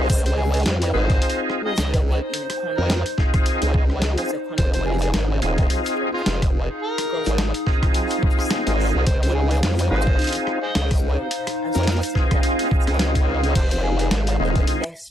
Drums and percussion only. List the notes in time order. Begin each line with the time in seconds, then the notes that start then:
0.10 kick, closed hi-hat
0.26 closed hi-hat
0.54 closed hi-hat
0.57 closed hi-hat
0.60 closed hi-hat
0.63 snare, closed hi-hat
0.66 closed hi-hat
0.82 closed hi-hat
1.10 kick, closed hi-hat
1.22 closed hi-hat
1.30 closed hi-hat
1.50 cross-stick
1.78 snare, closed hi-hat
1.94 kick, cross-stick, closed hi-hat
2.34 closed hi-hat
2.50 cross-stick, closed hi-hat
2.90 snare, closed hi-hat
3.06 closed hi-hat
3.18 kick, snare
3.34 kick, cross-stick, closed hi-hat
3.46 closed hi-hat
3.62 closed hi-hat
3.74 kick
3.90 cross-stick
4.02 snare, closed hi-hat
4.18 closed hi-hat
4.58 kick, closed hi-hat
4.74 closed hi-hat
5.02 closed hi-hat
5.14 snare, closed hi-hat
5.42 closed hi-hat
5.58 kick, closed hi-hat
5.70 closed hi-hat
5.86 closed hi-hat
6.26 snare, closed hi-hat
6.42 kick, cross-stick, closed hi-hat
6.98 cross-stick, closed hi-hat
7.26 closed hi-hat
7.38 snare, closed hi-hat
7.54 closed hi-hat
7.66 kick, snare
7.83 kick, cross-stick, closed hi-hat
7.94 closed hi-hat
8.11 closed hi-hat
8.23 kick
8.39 cross-stick
8.50 snare, closed hi-hat
8.67 closed hi-hat
9.07 kick, closed hi-hat
9.23 closed hi-hat
9.51 closed hi-hat
9.63 snare, closed hi-hat
9.79 closed hi-hat
10.07 kick
10.19 closed hi-hat
10.22 closed hi-hat
10.24 closed hi-hat
10.27 closed hi-hat
10.32 closed hi-hat
10.35 closed hi-hat
10.47 cross-stick
10.75 snare, closed hi-hat
10.91 kick, cross-stick, closed hi-hat
11.31 closed hi-hat
11.47 cross-stick, closed hi-hat
11.75 closed hi-hat
11.78 closed hi-hat
11.83 closed hi-hat
11.87 snare, closed hi-hat
11.92 closed hi-hat
11.97 closed hi-hat
12.03 closed hi-hat
12.15 kick, snare
12.31 kick, cross-stick, closed hi-hat
12.43 closed hi-hat
12.59 closed hi-hat
12.71 kick
12.87 cross-stick, closed hi-hat
12.99 snare, closed hi-hat
13.15 kick, closed hi-hat
13.44 closed hi-hat
13.55 kick, closed hi-hat, crash
13.71 closed hi-hat
13.99 closed hi-hat
14.11 snare, closed hi-hat
14.27 closed hi-hat
14.56 kick, closed hi-hat
14.67 closed hi-hat